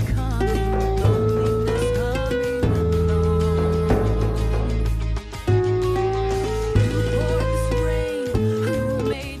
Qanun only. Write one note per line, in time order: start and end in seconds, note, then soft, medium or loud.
0.00 0.36 E5 medium
0.40 0.55 G4 medium
0.55 1.81 G4 medium
1.05 2.22 A4 medium
1.68 1.81 B4 medium
1.75 1.88 C5 medium
1.82 2.21 B4 medium
2.15 2.37 C5 medium
2.31 3.40 B4 medium
2.63 4.81 A4 medium
5.47 6.02 F#4 medium
5.96 7.21 G4 medium
6.44 7.61 A4 medium
6.76 6.83 B4 medium
6.84 6.90 B4 medium
6.91 6.99 B4 medium
7.00 7.06 B4 medium
7.06 7.12 B4 medium
7.13 7.20 B4 medium
7.21 7.29 B4 medium
7.30 7.46 B4 medium
7.40 7.77 C5 medium
7.71 8.73 B4 medium
8.35 8.99 A4 medium
8.67 9.13 C5 medium
8.99 9.06 A4 medium
9.06 9.13 A4 medium